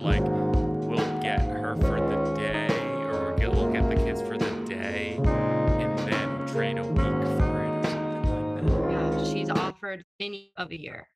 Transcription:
0.00 0.11 C#3 medium
0.00 1.73 D#3 medium
0.00 0.08 G#3 medium
0.00 0.12 A#3 medium
0.00 0.12 C4 medium
0.00 0.11 F4 medium
0.08 0.81 G#2 loud
0.08 1.77 G#3 medium
0.08 1.79 A#3 medium
0.08 kick medium
0.12 1.81 C#4 medium
0.12 closed hi-hat medium
0.19 1.83 F#4 medium
0.53 kick loud
0.53 closed hi-hat medium
0.82 closed hi-hat soft
0.97 1.22 F#5 medium
0.97 snare loud
0.97 closed hi-hat medium
1.25 1.78 F5 medium
1.38 1.83 G#2 medium
1.38 kick medium
1.38 closed hi-hat medium
1.75 3.46 D#3 medium
1.79 2.39 C#2 loud
1.79 3.48 G#3 medium
1.79 3.50 C5 medium
1.79 kick loud
1.83 2.55 C#4 medium
1.83 3.52 C#4 medium
1.83 closed hi-hat medium
1.90 3.54 F4 medium
2.25 closed hi-hat medium
2.54 2.67 D#4 medium
2.69 3.34 C#4 medium
2.69 snare loud
2.69 closed hi-hat loud
3.10 3.46 F2 loud
3.10 closed hi-hat medium
3.38 4.63 A#3 medium
3.38 kick medium
3.38 closed hi-hat soft
3.46 5.20 G#3 medium
3.46 5.18 F#4 medium
3.53 4.24 F#2 loud
3.53 3.62 A3 soft
3.53 kick medium
3.53 closed hi-hat medium
3.58 5.24 A#3 medium
3.58 5.24 C#4 medium
3.58 5.25 F4 medium
3.80 kick medium
3.97 kick loud
3.97 closed hi-hat medium
4.25 closed hi-hat soft
4.39 snare loud
4.39 closed hi-hat medium
4.82 5.17 F2 medium
4.82 open hi-hat medium
5.11 closed hi-hat soft
5.18 6.89 C#3 medium
5.18 6.91 G#3 medium
5.24 5.82 A#2 loud
5.24 6.93 A#3 medium
5.24 6.07 D#4 loud
5.24 kick loud
5.24 closed hi-hat medium
5.29 6.95 C4 medium
5.34 6.97 F4 medium
5.68 kick medium
5.68 closed hi-hat medium
5.97 snare soft
6.12 6.36 C#4 medium
6.12 snare loud
6.12 closed hi-hat medium
6.39 6.52 C#4 medium
6.53 6.88 C#3 medium
6.53 6.93 A#3 medium
6.53 closed hi-hat medium
6.83 closed hi-hat soft
6.90 8.60 D#3 medium
6.94 7.67 G#2 medium
6.94 8.63 G#3 medium
6.94 8.65 A#3 medium
6.94 kick loud
6.98 7.07 C4 soft
6.98 7.36 C#4 medium
6.98 closed hi-hat medium
7.05 8.70 C#4 medium
7.05 8.69 F#4 medium
7.39 8.64 D#4 medium
7.39 kick loud
7.39 closed hi-hat medium
7.83 snare loud
7.83 closed hi-hat medium
8.24 8.69 G#2 medium
8.24 kick medium
8.24 closed hi-hat medium
8.61 9.71 D#3 medium
8.61 9.71 G#3 medium
8.68 9.25 C#2 loud
8.68 9.71 C4 medium
8.68 kick loud
8.68 closed hi-hat medium
8.73 9.71 C#4 medium
8.73 8.80 E4 medium
8.83 9.71 F4 medium
9.11 closed hi-hat medium
9.55 snare loud
9.55 closed hi-hat medium

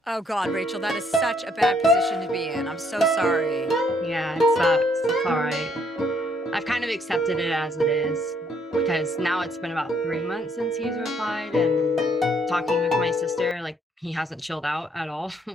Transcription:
0.44 1.08 F#2 medium
0.44 2.54 C#4 medium
0.44 0.89 E4 medium
0.44 1.61 A#4 medium
0.89 1.83 E4 medium
0.89 0.96 C#5 medium
1.13 1.77 F#2 medium
1.13 1.60 E5 medium
1.61 2.29 A#4 medium
1.61 1.68 F#5 loud
1.83 2.48 F#2 medium
1.83 2.97 E4 medium
1.83 3.00 F#5 medium
2.29 3.23 A#4 medium
2.54 3.17 F#2 medium
2.54 3.21 C#4 medium
2.98 3.22 E4 medium
2.98 3.70 E5 loud
3.21 3.85 F#2 medium
3.21 5.27 C#4 medium
3.21 3.68 E4 medium
3.21 5.04 A#4 medium
3.68 4.35 E4 medium
3.68 4.33 C5 medium
3.88 4.53 F#2 medium
4.36 4.56 E4 medium
4.40 4.55 A#4 medium
4.56 5.22 F#2 medium
4.56 5.76 E4 medium
4.56 4.60 B4 medium
4.63 5.03 C5 medium
5.04 6.00 A#4 medium
5.09 7.10 C#5 medium
5.28 5.92 F#2 medium
5.28 5.51 B3 medium
5.51 5.98 C#4 soft
5.76 5.99 E4 medium
5.98 6.62 F#2 medium
5.98 8.02 C#4 medium
5.98 6.45 E4 medium
5.98 7.12 A#4 medium
6.46 7.34 E4 soft
6.68 7.32 F#2 medium
7.13 7.79 A#4 medium
7.33 7.99 F#2 medium
7.33 8.49 E4 medium
7.80 8.71 A#4 medium
8.03 8.69 F#2 medium
8.03 8.71 C#4 soft
8.50 8.71 E4 medium
8.73 9.38 F#2 medium
8.73 10.81 C#4 medium
8.73 9.17 E4 soft
8.73 9.88 A#4 medium
9.18 10.11 E4 soft
9.41 10.07 F#2 medium
9.89 10.59 A#4 medium
10.13 10.77 F#2 medium
10.13 11.26 E4 medium
10.60 11.50 A#4 medium
10.83 11.47 F#2 medium
10.83 11.05 B3 medium
11.05 11.52 C#4 soft
11.28 11.49 E4 medium
11.53 12.17 B2 medium
11.53 13.51 D#4 medium
11.53 11.99 A4 medium
11.53 12.69 B4 medium
11.98 12.93 A4 soft
11.98 12.20 D#5 medium
12.22 12.86 B2 medium
12.22 12.68 F#5 medium
12.68 13.37 B4 medium
12.68 12.90 A5 medium
12.91 13.51 B2 medium
12.91 13.51 A4 medium
12.91 13.51 A5 medium
13.38 13.51 B4 medium

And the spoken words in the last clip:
Oh, God, Rachel, that is such a bad position to be in. I'm so sorry. Yeah, it sucks. It's all right. I've kind of accepted it as it is because now it's been about three months since he's replied and Mm-hmm. talking with my sister, like he hasn't chilled out at all.